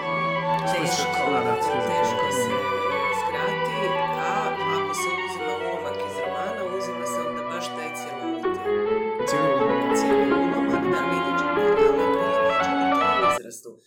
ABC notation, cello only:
X:1
M:4/4
L:1/16
Q:1/4=145
K:Bm
V:1 name="Cello" clef=bass
E,,4 E,,4 F,,4 F,,4 | G,,12 F,,4 | E,,12 G,,4 | F,,8 G,,4 F,,4 |
B,,12- B,,2 z2 | [K:F#m] F,,2 G,,2 A,,3 B,, C,3 A,, B,,2 A,,2 | G,,2 ^E,,2 C,,2 E,, F,, E,,6 G,,2 | F,,2 F,,2 F,,2 F,,2 F,,2 F,,2 F,,2 F,,2 |]